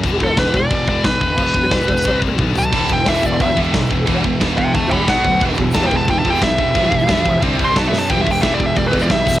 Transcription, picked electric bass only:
X:1
M:4/4
L:1/8
Q:1/4=179
K:Em
V:1 name="Picked electric bass" clef=bass
E,,, E,,, E,,, E,,, E,,, E,,, B,,, E,,, | E,,, E,,, E,,, E,,, C,,2 B,,, B,,, | E,,, E,,, E,,, E,,, E,,, E,,, B,,, E,,, | E,,, E,,, E,,, E,,, E,,,2 B,,, D,, |
E,,, E,,, E,,, E,,, E,,, E,,, B,,, E,,, | E,,, E,,, E,,, E,,, C,,2 B,,, F,, | E,,, E,,, E,,, E,,, E,,, E,,, B,,, E,,, |]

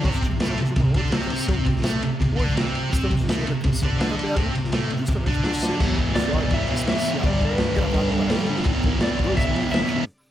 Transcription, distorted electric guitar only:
X:1
M:4/4
L:1/8
Q:1/4=167
K:Ador
V:1 name="Distorted electric guitar" clef=bass
[C,C] C, [A,,A,] C, C, [D,D] [C,C]2 | [C,C] C, [A,,A,] C, C, [D,D] [C,C]2 | [C,C] C, [A,,A,] C, C, [D,D] [D,D]2 | [C,C] C, [A,,A,] C, C, [D,D] [D,D]2 |
[E,,B,,E,] [B,,E,] [E,,B,,E,] [B,,E,] [E,,B,,E,] [E,,B,,E,] [E,,B,,E,] [B,,E,] | [G,,D,G,] [D,G,] [G,,D,G,] [D,G,] [G,,D,G,] [G,,D,G,] [G,,D,G,] [D,G,] | [E,,B,,E,] [B,,E,] [E,,B,,E,] [B,,E,] [E,,B,,E,] [E,,B,,E,] [E,,B,,E,] [B,,E,] |]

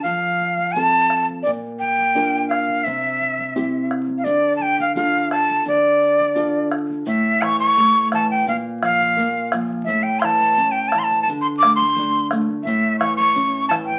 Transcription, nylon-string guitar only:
X:1
M:2/4
L:1/8
Q:1/4=86
K:Dm
V:1 name="Nylon-string guitar"
F,2 [CFA]2 | B,,2 [DFB]2 | C,2 [CEG]2 | D,2 [DFA]2 |
D,2 [DFA]2 | A,, E, A, E, | B,, F, B, F, | A,, E, ^C E, |
D, A, D A, | A,, E, ^C E, |]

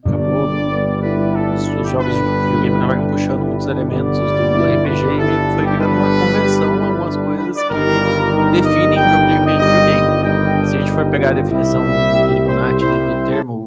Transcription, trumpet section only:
X:1
M:3/4
L:1/16
Q:1/4=94
K:G
V:1 name="Trumpet section"
d6 B2 A3 G | B8- B2 z2 | d6 B2 A3 G | B8- B2 B d |
_B6 _e2 g3 e | _e4 g6 z2 | e6 c2 c3 A |]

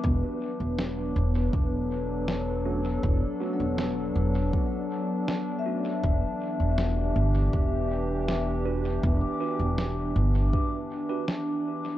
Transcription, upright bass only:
X:1
M:4/4
L:1/16
Q:1/4=80
K:Em
V:1 name="Upright bass" clef=bass
E,,, z2 E,,,3 E,,,2 E,,,8 | E,,, z2 E,,,3 E,,,2 z8 | E,,, z2 E,,,3 G,,,2 E,,,8 | E,,, z2 E,,,3 G,,,2 z8 |]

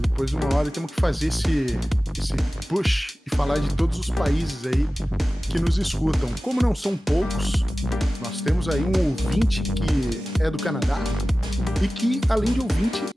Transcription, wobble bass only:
X:1
M:4/4
L:1/16
Q:"Swing 16ths" 1/4=128
K:Gm
V:1 name="Wobble bass" clef=bass
B,,,4 z4 B,,,4 z2 B,,,2 | G,,,2 G,,,3 G,,, z6 G,,,4 | B,,,4 G,,,2 z2 G,,,2 G,,,2 G,,,2 G,,,2 | G,,,2 G,,,3 G,,, z6 G,,,4 |
B,,,4 z4 B,,,4 z2 B,,,2 | G,,,2 G,,,3 G,,, z6 G,,,4 | B,,,4 F,,, z4 B,,,2 z4 z |]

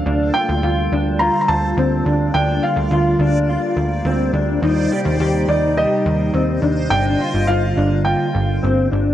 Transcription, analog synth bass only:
X:1
M:4/4
L:1/16
Q:1/4=105
K:Gm
V:1 name="Analog synth bass" clef=bass
D,,2 z D,, D,,2 D,,3 z D,,2 D,,2 D,,2 | D,,2 z D,, D,,2 D,,3 z D,,2 D,,2 D,,2 | E,,2 z E,, E,,2 E,,3 z E,,2 E,,2 E,,2 | G,,,2 z G,,, G,,,2 G,,,3 z G,,,2 G,,,2 G,,,2 |]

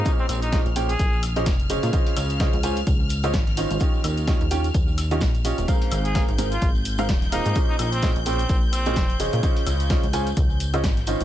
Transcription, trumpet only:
X:1
M:4/4
L:1/16
Q:"Swing 16ths" 1/4=128
K:Bbdor
V:1 name="Trumpet"
z C C E2 z2 A3 z6 | z16 | z16 | z3 A2 z2 F2 z4 z E2 |
z E E C2 z C3 z C4 z2 | z16 |]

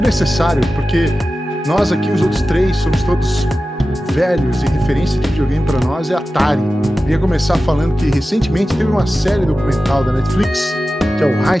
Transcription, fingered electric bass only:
X:1
M:4/4
L:1/16
Q:1/4=104
K:G#m
V:1 name="Fingered electric bass" clef=bass
G,,,8 z4 G,,4 | G,,,8 z2 C,, z3 B,,,2 | G,,,8 z4 G,,4 | G,,,8 z2 C,, z D,,2 B,,, G,,, |
G,,,8 z4 G,,4 |]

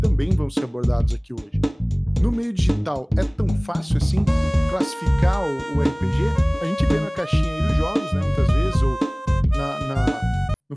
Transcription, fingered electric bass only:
X:1
M:4/4
L:1/16
Q:"Swing 16ths" 1/4=114
K:Ebdor
V:1 name="Fingered electric bass" clef=bass
A,,,2 A,,, z3 G,,,2 z3 A,,, z B,,, G,,, =G,,, | A,,, z2 A,,, A,, z2 A,, z A,,,2 z2 B,,, D,, =D,, | E,,2 E,, z3 D,,2 z3 E,, z G,, D,, =D,, | E,, z2 E,, E, z2 E, z E,,2 z2 G,, G,,, =G,,, |
A,,,2 A,,, z3 G,,,2 z3 A,,, z B,,, G,,, =G,,, |]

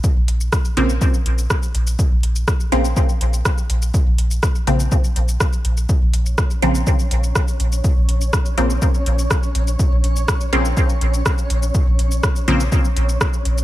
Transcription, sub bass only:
X:1
M:4/4
L:1/16
Q:1/4=123
K:Bbm
V:1 name="Sub bass" clef=bass
z B,,, B,,,2 z2 B,,,2 z2 B,,,2 z2 B,,,2 | z B,,, B,,,2 z2 B,,,2 z2 B,,,2 z2 B,,,2 | z B,,, B,,,2 z2 B,,,2 z2 B,,,2 z2 B,,,2 | z B,,, B,,,2 z2 B,,,2 z2 B,,,2 z2 B,,,2 |
z B,,, B,,,2 z2 B,,,2 z2 B,,,2 z2 B,,,2 | z B,,, B,,,2 z2 B,,,2 z2 B,,,2 z2 B,,,2 | z B,,, B,,,2 z2 B,,,2 z2 B,,,2 z2 B,,,2 |]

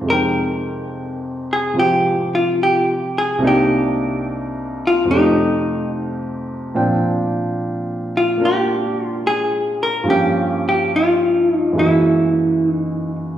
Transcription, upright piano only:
X:1
M:4/4
L:1/8
Q:"Swing" 1/4=72
K:Fm
V:1 name="Upright piano"
[F,,C,A,Eg]4 [C,F,CF]4 | [C,,C,B,=DE]4 [F,,C,=A,EG]4 | [B,,F,C=Dg]4 [B,DFB]4 | [G,,F,B,DG]4 [_G,,_F,A,B,_G]4 |]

